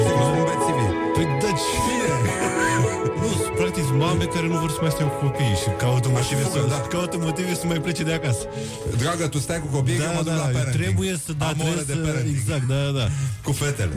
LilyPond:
\new Staff \with { instrumentName = "Twelve-string acoustic guitar" } { \time 4/4 \key a \major \tempo 4 = 108 b8 e'8 gis'8 e'8 gis'8 e'8 b8 e'8 | fis8 e'8 a'8 e'8 a'8 e'8 b8 e'8 | e8 cis'8 gis'8 cis'8 gis'8 cis'8 a8 cis'8 | e8 cis'8 gis'8 cis'8 gis'8 cis'8 a8 b16 cis'16 |
e8 cis'8 gis'8 cis'8 gis'8 cis'8 b8 cis'8 | e8 cis'8 gis'8 cis'8 gis'8 cis'8 b8 cis'8 | }